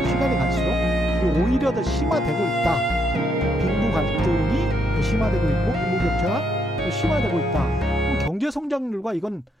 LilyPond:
<<
  \new Staff \with { instrumentName = "Alto saxophone" } { \time 4/4 \key aes \major \tempo 4 = 58 f''8 ees''4 r16 f''4~ f''16 bes'8 des''8 | c''8 bes'8 c''8 f''8 ees''8 des''8 aes'8 des''8 | }
  \new Staff \with { instrumentName = "Ambient pad" } { \time 4/4 \key aes \major << { aes''2 g''2 | f''1 | } \\ { <des bes'>1 | <c aes'>1 | } >> }
  \new Staff \with { instrumentName = "Synth bell" } { \time 4/4 \key aes \major r4 f'16 aes'4. r4 r16 | r1 | }
  \new Staff \with { instrumentName = "Nylon-string guitar" } { \clef bass \time 4/4 \key aes \major bes,16 aes16 des'16 f16 des'16 f16 des'16 aes16 bes,16 aes16 des'16 f16 des'16 f16 des'16 aes16 | aes,16 c'16 ees'16 f16 ees'16 f16 ees'16 c'16 aes,8 ees'16 f16 ees'16 f16 ees'8 | }
  \new Staff \with { instrumentName = "Grand piano" } { \clef bass \time 4/4 \key aes \major <des f aes c'>2. <des f aes ees'>4 | <c ees f bes>1 | }
  \new Staff \with { instrumentName = "Analog synth bass" } { \clef bass \time 4/4 \key aes \major bes,,4. c,16 c,16 r8 bes,,16 bes,,16 r16 des,16 g,,8 | aes,,4. bes,,16 bes,,16 r8 aes,,16 aes,,16 r16 c,16 des,8 | }
>>